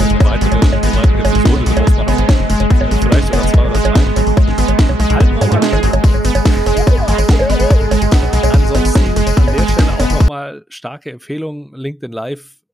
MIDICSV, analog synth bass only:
0, 0, Header, 1, 2, 480
1, 0, Start_track
1, 0, Key_signature, 5, "minor"
1, 0, Tempo, 416667
1, 1196, Time_signature, 4, 2, 24, 8
1, 11845, End_track
2, 0, Start_track
2, 0, Title_t, "Analog synth bass"
2, 0, Program_c, 0, 38
2, 115, Note_on_c, 0, 30, 94
2, 182, Note_off_c, 0, 30, 0
2, 355, Note_on_c, 0, 32, 87
2, 422, Note_off_c, 0, 32, 0
2, 475, Note_on_c, 0, 32, 100
2, 542, Note_off_c, 0, 32, 0
2, 595, Note_on_c, 0, 32, 97
2, 662, Note_off_c, 0, 32, 0
2, 835, Note_on_c, 0, 32, 88
2, 902, Note_off_c, 0, 32, 0
2, 955, Note_on_c, 0, 32, 99
2, 1022, Note_off_c, 0, 32, 0
2, 1075, Note_on_c, 0, 32, 96
2, 1142, Note_off_c, 0, 32, 0
2, 1315, Note_on_c, 0, 32, 87
2, 1382, Note_off_c, 0, 32, 0
2, 1435, Note_on_c, 0, 32, 100
2, 1502, Note_off_c, 0, 32, 0
2, 1555, Note_on_c, 0, 32, 92
2, 1622, Note_off_c, 0, 32, 0
2, 1795, Note_on_c, 0, 35, 90
2, 1862, Note_off_c, 0, 35, 0
2, 1915, Note_on_c, 0, 35, 100
2, 1982, Note_off_c, 0, 35, 0
2, 2035, Note_on_c, 0, 35, 94
2, 2102, Note_off_c, 0, 35, 0
2, 2275, Note_on_c, 0, 32, 88
2, 2342, Note_off_c, 0, 32, 0
2, 2395, Note_on_c, 0, 32, 96
2, 2462, Note_off_c, 0, 32, 0
2, 2515, Note_on_c, 0, 32, 92
2, 2582, Note_off_c, 0, 32, 0
2, 2755, Note_on_c, 0, 30, 92
2, 2822, Note_off_c, 0, 30, 0
2, 2875, Note_on_c, 0, 30, 101
2, 2942, Note_off_c, 0, 30, 0
2, 2995, Note_on_c, 0, 30, 96
2, 3062, Note_off_c, 0, 30, 0
2, 3235, Note_on_c, 0, 32, 89
2, 3302, Note_off_c, 0, 32, 0
2, 3355, Note_on_c, 0, 32, 99
2, 3422, Note_off_c, 0, 32, 0
2, 3475, Note_on_c, 0, 32, 92
2, 3542, Note_off_c, 0, 32, 0
2, 3715, Note_on_c, 0, 30, 90
2, 3782, Note_off_c, 0, 30, 0
2, 3835, Note_on_c, 0, 30, 100
2, 3902, Note_off_c, 0, 30, 0
2, 3955, Note_on_c, 0, 30, 95
2, 4022, Note_off_c, 0, 30, 0
2, 4195, Note_on_c, 0, 32, 88
2, 4262, Note_off_c, 0, 32, 0
2, 4315, Note_on_c, 0, 32, 100
2, 4382, Note_off_c, 0, 32, 0
2, 4435, Note_on_c, 0, 32, 93
2, 4502, Note_off_c, 0, 32, 0
2, 4675, Note_on_c, 0, 32, 89
2, 4742, Note_off_c, 0, 32, 0
2, 4795, Note_on_c, 0, 32, 103
2, 4862, Note_off_c, 0, 32, 0
2, 4915, Note_on_c, 0, 32, 94
2, 4982, Note_off_c, 0, 32, 0
2, 5155, Note_on_c, 0, 32, 90
2, 5222, Note_off_c, 0, 32, 0
2, 5275, Note_on_c, 0, 32, 99
2, 5342, Note_off_c, 0, 32, 0
2, 5395, Note_on_c, 0, 32, 91
2, 5462, Note_off_c, 0, 32, 0
2, 5636, Note_on_c, 0, 35, 89
2, 5703, Note_off_c, 0, 35, 0
2, 5756, Note_on_c, 0, 35, 100
2, 5823, Note_off_c, 0, 35, 0
2, 5875, Note_on_c, 0, 35, 92
2, 5942, Note_off_c, 0, 35, 0
2, 6115, Note_on_c, 0, 32, 89
2, 6182, Note_off_c, 0, 32, 0
2, 6235, Note_on_c, 0, 44, 99
2, 6302, Note_off_c, 0, 44, 0
2, 6356, Note_on_c, 0, 44, 95
2, 6423, Note_off_c, 0, 44, 0
2, 6596, Note_on_c, 0, 32, 89
2, 6663, Note_off_c, 0, 32, 0
2, 6715, Note_on_c, 0, 32, 102
2, 6783, Note_off_c, 0, 32, 0
2, 6835, Note_on_c, 0, 32, 96
2, 6902, Note_off_c, 0, 32, 0
2, 7075, Note_on_c, 0, 32, 88
2, 7143, Note_off_c, 0, 32, 0
2, 7195, Note_on_c, 0, 32, 99
2, 7262, Note_off_c, 0, 32, 0
2, 7315, Note_on_c, 0, 32, 94
2, 7382, Note_off_c, 0, 32, 0
2, 7555, Note_on_c, 0, 30, 89
2, 7622, Note_off_c, 0, 30, 0
2, 7675, Note_on_c, 0, 30, 102
2, 7742, Note_off_c, 0, 30, 0
2, 7795, Note_on_c, 0, 30, 95
2, 7862, Note_off_c, 0, 30, 0
2, 8035, Note_on_c, 0, 32, 87
2, 8102, Note_off_c, 0, 32, 0
2, 8155, Note_on_c, 0, 32, 99
2, 8222, Note_off_c, 0, 32, 0
2, 8275, Note_on_c, 0, 32, 97
2, 8342, Note_off_c, 0, 32, 0
2, 8515, Note_on_c, 0, 32, 91
2, 8582, Note_off_c, 0, 32, 0
2, 8635, Note_on_c, 0, 32, 99
2, 8702, Note_off_c, 0, 32, 0
2, 8755, Note_on_c, 0, 32, 97
2, 8822, Note_off_c, 0, 32, 0
2, 8995, Note_on_c, 0, 32, 89
2, 9062, Note_off_c, 0, 32, 0
2, 9115, Note_on_c, 0, 32, 100
2, 9182, Note_off_c, 0, 32, 0
2, 9235, Note_on_c, 0, 32, 90
2, 9302, Note_off_c, 0, 32, 0
2, 9475, Note_on_c, 0, 35, 87
2, 9542, Note_off_c, 0, 35, 0
2, 9595, Note_on_c, 0, 35, 99
2, 9662, Note_off_c, 0, 35, 0
2, 9715, Note_on_c, 0, 35, 94
2, 9782, Note_off_c, 0, 35, 0
2, 9955, Note_on_c, 0, 32, 88
2, 10023, Note_off_c, 0, 32, 0
2, 10075, Note_on_c, 0, 32, 99
2, 10142, Note_off_c, 0, 32, 0
2, 10195, Note_on_c, 0, 32, 94
2, 10262, Note_off_c, 0, 32, 0
2, 10435, Note_on_c, 0, 30, 89
2, 10502, Note_off_c, 0, 30, 0
2, 10555, Note_on_c, 0, 30, 105
2, 10622, Note_off_c, 0, 30, 0
2, 10675, Note_on_c, 0, 30, 92
2, 10742, Note_off_c, 0, 30, 0
2, 10915, Note_on_c, 0, 32, 85
2, 10982, Note_off_c, 0, 32, 0
2, 11035, Note_on_c, 0, 32, 102
2, 11102, Note_off_c, 0, 32, 0
2, 11155, Note_on_c, 0, 32, 93
2, 11222, Note_off_c, 0, 32, 0
2, 11395, Note_on_c, 0, 30, 91
2, 11462, Note_off_c, 0, 30, 0
2, 11515, Note_on_c, 0, 30, 101
2, 11582, Note_off_c, 0, 30, 0
2, 11635, Note_on_c, 0, 30, 95
2, 11702, Note_off_c, 0, 30, 0
2, 11845, End_track
0, 0, End_of_file